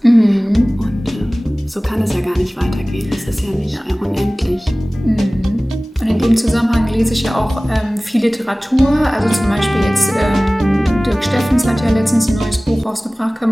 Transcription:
0.55 G1 C3 F3 A#3 D4, kick, closed hi-hat
0.68 closed hi-hat
0.81 C3 F3 A#3 C4, closed hi-hat
1.07 snare, closed hi-hat
1.21 G1
1.32 muted fretless electric bass stroke, kick, snare, closed hi-hat
1.45 D2, closed hi-hat
1.58 closed hi-hat
1.72 closed hi-hat
1.84 kick, closed hi-hat
1.97 G2, closed hi-hat
2.10 C2, snare, closed hi-hat
2.35 F1, kick, open hi-hat
2.49 muted fretless electric bass stroke, closed hi-hat
2.61 G1 C3 F3 A#3 F4, kick, closed hi-hat
2.74 closed hi-hat
2.86 C3 F3 A#3 D4, closed hi-hat
3.00 closed hi-hat
3.11 snare, closed hi-hat
3.25 G1, closed hi-hat
3.37 muted fretless electric bass stroke, kick, open hi-hat
3.53 D2
3.64 closed hi-hat
3.77 closed hi-hat
3.90 A5, kick, closed hi-hat
4.04 G2, closed hi-hat
4.16 C2 G5, snare, closed hi-hat
4.41 F1 F5, kick, closed hi-hat
4.57 muted fretless electric bass stroke
4.67 F1 C3 F3 A#3 D#4, kick, closed hi-hat
4.80 closed hi-hat
4.92 C3 F3 A#3 D4, closed hi-hat
5.18 C4, snare, closed hi-hat
5.32 F1
5.44 C4, kick, closed hi-hat
5.58 C2, closed hi-hat
5.70 D#4, closed hi-hat
5.84 closed hi-hat
5.96 kick, closed hi-hat
6.09 F2 D#4, closed hi-hat
6.22 A#1 G4, snare, closed hi-hat
6.47 D#2 D#4, kick, open hi-hat
6.62 muted fretless electric bass stroke, closed hi-hat
6.73 F1 C3 F3 A#3 D#4, kick, closed hi-hat
6.87 closed hi-hat
6.99 C3 F3 A#3 C4, closed hi-hat
7.13 closed hi-hat
7.24 C4, snare, closed hi-hat
7.37 F1, closed hi-hat
7.50 C4, muted fretless electric bass stroke, kick, open hi-hat
7.64 C2
7.75 kick, crash
8.79 G1 C3 F3 A#3 D4, kick, crash
9.05 kick, closed hi-hat
9.18 G2 C3 F3 A#3 D4 F4, closed hi-hat
9.31 A#3, snare, closed hi-hat
9.44 kick, closed hi-hat
9.57 D2 A#3 G4, closed hi-hat
9.70 C3 F3 A#3 C4, closed hi-hat
9.82 G2 D4, kick, closed hi-hat
9.96 closed hi-hat
10.08 A4, closed hi-hat
10.21 G1 D4, kick
10.34 F4, snare, closed hi-hat
10.47 kick, closed hi-hat
10.60 D2 D4 G4, closed hi-hat
10.74 closed hi-hat
10.85 G1 C3 F3 A#3 C4 D4 F4, kick, closed hi-hat
11.12 D4, kick, closed hi-hat
11.25 G2 C3 F3 A#3 F4
11.37 A#3, snare, closed hi-hat
11.50 D#4, kick, closed hi-hat
11.64 D2 A#3 F4, closed hi-hat
11.75 C3 F3 A#3 D4, closed hi-hat
11.89 G2 D4, kick, closed hi-hat
12.03 closed hi-hat
12.15 closed hi-hat
12.28 G1 D4, kick, closed hi-hat
12.40 F4, snare, closed hi-hat
12.54 kick
12.67 D2 D4, snare, open hi-hat
12.80 closed hi-hat

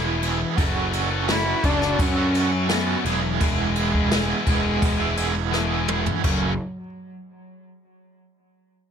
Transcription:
Already playing: E1 E3 G#3 B3 E4 G#4
0.21 G#3 B3 E4 G#4, crash
0.39 B3 E4 G#4, muted distorted electric guitar stroke
0.56 F#1 F#3 C#4 F#4 A4, kick, crash
0.93 F#3 C#4 F#4 A4, crash
1.10 C#4 F#4 A4
1.27 F#3 C#4 E4 F#4 A4, snare, crash
1.45 C#4 F#4 A4
1.63 F#1 F#3 C#4 D4 F#4 A4, kick, crash
1.81 C#4 F#4 A4, snare
1.99 F#2 C#4, kick, crash
2.16 C#4 F#4 A4
2.34 F#3 C#4 F#4 A4, crash
2.51 C#4 F#4 A4, muted distorted electric guitar stroke
2.69 F#3 B3 C#4 F#4 A4, snare, crash
3.04 E1 E3 F#3 G#3 B3 E4 G#4, crash
3.22 B3 E4 G#4, muted distorted electric guitar stroke
3.40 E3 G#3 B3 E4 G#4, kick, crash
3.76 G#3 B3 E4 G#4, crash
3.92 B3 E4 G#4, kick
4.11 E3 G#3 B3 E4 G#4, snare, crash
4.29 B3 E4 G#4
4.46 E1 G#3 B3 E4 G#4, kick, crash
4.64 B3 E4 G#4
4.82 E1, kick, crash
5.00 B3 E4 G#4
5.16 G#3 B3 E4 G#4, crash
5.34 B3 E4 G#4, muted distorted electric guitar stroke
5.52 E3 G#3 B3 E4 G#4, snare
5.88 G#3 B3 E4 G#4, mid tom
6.05 B3 E4 G#4, muted distorted electric guitar stroke, floor tom
6.23 F#1 F#2 C#3 F#3 A3 C#4, kick, crash

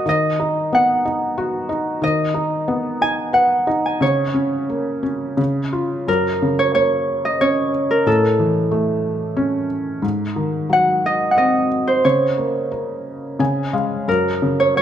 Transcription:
Already playing: F#5 G#5
0.06 D#3 D#5
0.40 D#4
0.73 B3 F#5
1.05 D#4
1.38 F#4
1.69 D#4
2.02 D#3 D#5
2.34 D#4
2.68 B3
3.01 D#4 G#5
3.33 B4 F#5
3.67 D#4
3.86 G#5
4.01 C#3 C#5
4.34 C#4
4.70 A#3
5.03 C#4
5.37 C#3
5.73 F4
6.08 F#2 A#4
6.42 C#3
6.59 C#5
6.75 A#3 C#5
7.25 D#5
7.41 C#4 C#5
7.91 A#4
8.06 A2 A4
8.39 E3
8.71 A3
9.37 C#4
10.02 G#2
10.36 D#3
10.69 F#3 F#5
11.06 D#5
11.31 F#5
11.37 C4 D#5
11.87 C5
12.05 C#3 C#5
12.38 A#3
12.71 A#4
13.39 C#3 G#5
13.73 G#3 F5
14.08 F#2 A#4
14.42 C#3
14.60 C#5
14.76 F#3 C#5

